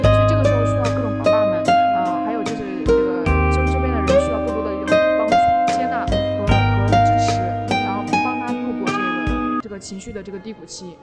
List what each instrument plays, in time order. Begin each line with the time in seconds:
Already playing: steel-string acoustic guitar D#4, pedal steel guitar G#4
0.03 fingered electric bass G#1, steel-string acoustic guitar G#2 C4, pedal steel guitar G#4, nylon-string guitar D#5, kick, closed hi-hat
0.44 steel-string acoustic guitar D#4, nylon-string guitar D5, closed hi-hat
0.83 steel-string acoustic guitar D#3, cross-stick, closed hi-hat
1.24 steel-string acoustic guitar C4, nylon-string guitar D#5, closed hi-hat
1.65 steel-string acoustic guitar D#3 D#4, nylon-string guitar F5, closed hi-hat
2.05 steel-string acoustic guitar C4, closed hi-hat
2.46 steel-string acoustic guitar D#3 D#4, cross-stick, closed hi-hat
2.86 steel-string acoustic guitar C4, nylon-string guitar A#4, kick, closed hi-hat
3.26 steel-string acoustic guitar D#2 C4, fingered electric bass D#2, pedal steel guitar G4, kick, closed hi-hat
3.67 steel-string acoustic guitar D#4, closed hi-hat
4.06 steel-string acoustic guitar D#3, nylon-string guitar D5, cross-stick, closed hi-hat
4.47 steel-string acoustic guitar C4, closed hi-hat
4.87 steel-string acoustic guitar A#2 D#4, pedal steel guitar C5, closed hi-hat
4.92 nylon-string guitar D#5
5.28 steel-string acoustic guitar C4, nylon-string guitar F5, closed hi-hat
5.67 steel-string acoustic guitar F2, cross-stick, closed hi-hat
6.07 steel-string acoustic guitar G2, kick, closed hi-hat
6.12 nylon-string guitar D#5
6.47 fingered electric bass G#1, steel-string acoustic guitar G#2 B3, pedal steel guitar A#4, kick, closed hi-hat
6.51 nylon-string guitar G5
6.88 steel-string acoustic guitar D#4, closed hi-hat
6.92 nylon-string guitar F5
7.27 steel-string acoustic guitar D#3, cross-stick, closed hi-hat
7.68 steel-string acoustic guitar B3, nylon-string guitar G5, closed hi-hat
8.07 steel-string acoustic guitar D#3 D#4, closed hi-hat
8.13 nylon-string guitar G#5
8.47 steel-string acoustic guitar B3, closed hi-hat
8.87 steel-string acoustic guitar D#3 D#4, pedal steel guitar G#4, cross-stick, closed hi-hat
9.27 steel-string acoustic guitar B3, kick, closed hi-hat